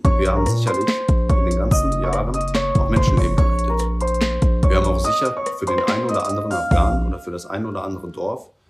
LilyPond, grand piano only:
\new Staff \with { instrumentName = "Grand piano" } { \time 4/4 \key bes \minor \tempo 4 = 144 <des'' des'''>8. <bes' bes''>16 r8 <c'' c'''>4. <des'' des'''>4 | <ees'' ees'''>8. <des'' des'''>16 r8 <ees'' ees'''>8 <des'' des'''>4 <c'' c'''>8 <des'' des'''>8 | <des'' des'''>8. <bes' bes''>16 r8 <c'' c'''>4. <des'' des'''>4 | <ees'' ees'''>8. <des'' des'''>16 r8 <c'' c'''>4 <ees'' ees'''>4 <f'' f'''>8 |
f''8 r2. r8 | }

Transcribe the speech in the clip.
Und wir haben sicherlich in den ganzen Jahren auch Menschenleben gerettet. Wir haben auch sicher für den einen oder anderen Afghanen oder für das ein oder andere Dorf